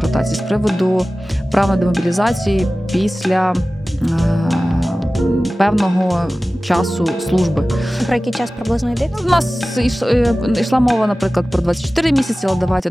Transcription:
Already playing: B2 A3 C#5 D#5 E5
0.03 B1 B2 A3 C#5 D#5, kick, closed hi-hat
0.13 E5
0.34 closed hi-hat
0.39 cross-stick
0.55 C#2
0.67 cross-stick, closed hi-hat
0.99 B1, closed hi-hat
1.31 C#2, kick, closed hi-hat
1.52 closed hi-hat
1.63 B2 A3 C#5, kick, closed hi-hat
1.67 D5
1.84 B1
1.95 cross-stick, closed hi-hat
2.16 F#5
2.27 G1 E5, closed hi-hat
2.47 D5, kick
2.58 A1 A2 G3 B4, kick, closed hi-hat
2.62 C5
2.89 closed hi-hat
2.94 cross-stick
3.23 cross-stick, closed hi-hat
3.55 G1, kick, closed hi-hat
3.87 E1, kick, closed hi-hat
4.08 closed hi-hat
4.18 A1 A2 G3 B4, kick, closed hi-hat
4.22 D5
4.51 G5, muted fingered electric bass stroke, cross-stick, closed hi-hat
4.71 C2, kick
4.82 E5, closed hi-hat
5.02 F#1 C5, kick
5.15 G1 G3 F4 A4, kick, closed hi-hat
5.19 A#4
5.45 closed hi-hat
5.50 cross-stick
5.67 A1
5.78 cross-stick, closed hi-hat
6.01 cross-stick
6.10 G1, closed hi-hat
6.30 closed hi-hat
6.42 G2, kick, closed hi-hat
6.63 closed hi-hat
6.73 F2 G3 F4 A4, closed hi-hat
6.78 A#4
7.06 E5, cross-stick, closed hi-hat
7.26 D2 C5
7.38 G1 D5, closed hi-hat
7.57 A1 A#4, kick
7.69 B1 B2 A3 C#5, kick, closed hi-hat
7.73 D5
8.00 closed hi-hat
8.05 cross-stick
8.33 cross-stick, closed hi-hat
8.65 A1, kick, closed hi-hat
8.97 F#1, kick, closed hi-hat
9.18 closed hi-hat
9.29 B1 B2 A3 C#5, kick, closed hi-hat
9.33 D5
9.61 muted fingered electric bass stroke, cross-stick, closed hi-hat
9.81 D2, kick
9.93 closed hi-hat
10.12 A1, kick
10.25 B1 B2 A3 C#5, kick, closed hi-hat
10.29 D5
10.55 closed hi-hat
10.60 cross-stick
10.78 C#2
10.88 cross-stick, closed hi-hat
11.21 B1, closed hi-hat
11.52 C#2, kick, closed hi-hat
11.73 closed hi-hat
11.84 kick, closed hi-hat
12.06 B1
12.16 cross-stick, closed hi-hat
12.37 F#5
12.48 G1 A5, closed hi-hat
12.68 F#5, kick

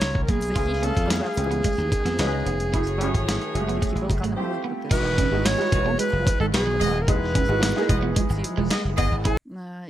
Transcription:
Already playing: F3 G3 B3 C#4 D#4 A#4 C#5 D#5 A#5
0.01 C#2, snare, closed hi-hat
0.15 kick
0.23 A#4
0.28 B1 A#3 G#4, kick, closed hi-hat
0.42 closed hi-hat
0.55 C#2 A3 B3 C#4 F4 G#4 F5, kick, closed hi-hat
0.82 A3 B3 C#4 F4 G#4 A4, closed hi-hat
0.96 F2, muted clean electric guitar stroke, kick, closed hi-hat
1.10 B3 G#4, snare, closed hi-hat
1.24 muted clean electric guitar stroke, snare
1.37 C#2 A3 B3 C#4 F4 G4, closed hi-hat
1.44 G#4
1.51 B3, closed hi-hat
1.64 G#3, kick, closed hi-hat
1.78 D#2, muted clean electric guitar stroke
1.92 kick, closed hi-hat
2.05 F2 B3, snare, closed hi-hat
2.18 C#2 B3 C#4 D#4 F4 F#4 B4 D#5, muted clean electric guitar stroke, snare, closed hi-hat
2.26 G#4
2.33 G#3
2.46 F1 B3, closed hi-hat
2.60 closed hi-hat
2.73 F#1 A3 C#4 E4 F#4 G#4 C#5, kick, closed hi-hat
2.87 closed hi-hat
3.01 A3 C#4 E4 F#4 G4, closed hi-hat
3.08 G#4
3.15 G#1, muted clean electric guitar stroke, kick, closed hi-hat
3.28 B3, snare, closed hi-hat
3.41 muted clean electric guitar stroke, closed hi-hat
3.55 F#1 G#3 C#4 E4 F#4 G#4, closed hi-hat
3.61 A3
3.69 B3, closed hi-hat
3.82 A3, kick, closed hi-hat
3.95 A1, muted clean electric guitar stroke, closed hi-hat
4.10 F#1, kick, closed hi-hat
4.23 G#1 A3, closed hi-hat
4.36 G3 A3 C4 E4 F4 G4 C5
4.43 A3
4.64 B3
4.91 E1 G#3 B3 D#4 E4 F#4 B4, kick, closed hi-hat, crash
5.18 C#4, kick, closed hi-hat
5.31 G#1 G#3 B3 D#4 E4 F#4, muted clean electric guitar stroke
5.45 B3 C#5, snare, closed hi-hat
5.58 G#3 B3 D#4 E4 F#4, muted clean electric guitar stroke, snare
5.72 E1 G#3 F#4 B4, kick, closed hi-hat
5.86 B3
5.99 G#3 B4, closed hi-hat
6.13 F#1, muted clean electric guitar stroke
6.27 kick, closed hi-hat
6.40 G#1 G#3 A4
6.53 B1 G#3 F#4 G#4 B4, muted clean electric guitar stroke, snare, closed hi-hat
6.67 F#3
6.80 D#1 G#3 B3 G#4 D#5, closed hi-hat
7.02 A#4
7.08 E1 G#3 B3 D#4 E4 G#4 B4, kick, closed hi-hat
7.35 C#4, kick, closed hi-hat
7.49 G#1 G#3 B3 D#4 E4 F#4, muted clean electric guitar stroke
7.62 B3, snare, closed hi-hat
7.76 G#3 B3 D#4 E4 G#4, muted clean electric guitar stroke, snare
7.89 E1 B3 G#4 D#5, kick, closed hi-hat
8.03 B3
8.16 G#3, kick, closed hi-hat
8.30 G#1, muted clean electric guitar stroke
8.44 closed hi-hat
8.57 E1 G#3
8.70 B3 G#4 D#5, snare, closed hi-hat
8.85 F#1
8.97 G1 B3 G#4 D#5, kick, closed hi-hat
9.12 G#1
9.25 A1 A3 B3 C#4 E4 A4 G#5, kick, closed hi-hat

